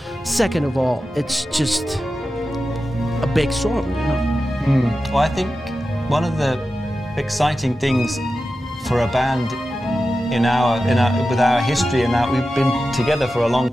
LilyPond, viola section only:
\new Staff \with { instrumentName = "Viola section" } { \time 4/4 \key aes \major \tempo 4 = 123 f'8 aes'8 f'8 aes'8 f'8 a'8 f'8 a'8 | f'8 bes'8 f'8 bes'8 f'8 bes'8 f'8 bes'8 | ees''4 ees''4 des''4 des''4 | c''4 ees''8 bes'8 c''8 c''8 aes'8 bes'8 |
ees'8 bes8 c'8 c'8 aes8 bes8 c'8. aes16 | bes2.~ bes8 des'8 | f'8 c'8 des'8 des'8 bes8 ees'8 des'8 bes8 | }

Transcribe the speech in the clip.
Second of all, it's just a big song, you know. Mm. Well, I think one of the exciting things for a band in our, in our with our history and our, we've been together for a long